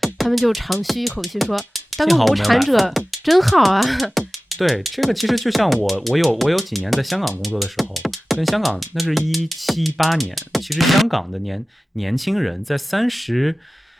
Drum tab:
HH |x-x-x-x-x-x-x-x-|x-x-x-x-x-x-x-x-|x-x-x-x-x-x-x-x-|x-x-x-x-x-x-x-x-|
SD |----------------|----------------|----------------|----------------|
BD |o-o-------o-----|o---------o--o--|o-o-------o-----|o---------o--o--|

HH |x-x-x-x-x-x-x-x-|x-x-x-x-x-x-x-x-|x-x-x-x-x-x-x-x-|x-x-xxx-x-x-xxxx|
SD |----------------|----------------|----------------|-------------ooo|
BD |o-o-------o-----|o---------o--o--|o-o-------o-----|o---------o--o--|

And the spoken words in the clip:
他们就长吁一口气说：“当个无产者真好啊！”对，这个其实就像我，我有我有几年在香港工作的时候，跟香港那是一七八年，其实香港的年年轻人在三十